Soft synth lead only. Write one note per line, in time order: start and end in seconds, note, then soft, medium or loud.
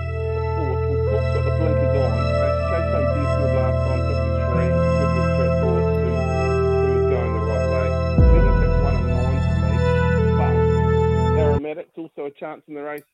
0.05 1.08 A4 loud
1.07 2.10 C5 loud
2.08 3.12 D5 loud
3.10 4.11 C5 medium
4.12 5.64 C5 loud
5.62 6.14 A4 medium
6.15 7.16 G4 loud
7.15 8.15 C5 loud
8.15 9.14 B4 medium
9.67 10.19 B4 loud
10.18 11.59 A4 loud